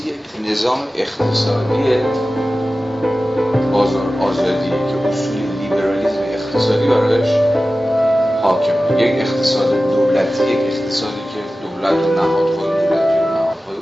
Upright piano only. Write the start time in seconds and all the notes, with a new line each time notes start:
1.19 A1 A2 C4 A4 B4
1.69 C4 A4 B4
2.03 C4 A4 C5
2.36 C4 A4 C5
3.03 C4 A4 B4
3.37 C4 A4 B4
3.53 C2 C3 D4 G4 C5
4.37 D4 G4 D5
4.70 D4 G4 C5
5.04 D4 G4 D5
5.70 D4 G4 D5
6.04 D4 G4 D5
6.54 A2 C4 A4 B4
6.88 C4 A4 B4
7.54 C4 A4 B4
8.89 C3 D4 G4 C5
9.72 D4 G4 C5
10.38 D4 G4 C5
11.90 E3 E4 G4 B4
12.23 E4 G4 B4
12.90 E4 G4 D5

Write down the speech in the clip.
یک نظام اقتصادی بازار آزادیه که اصول لیبرالیزم اقتصادی برایش حاکمه یک اقتصاد دولتی یک اقتصادی که دولت و نهادهای دولتی و نهادهای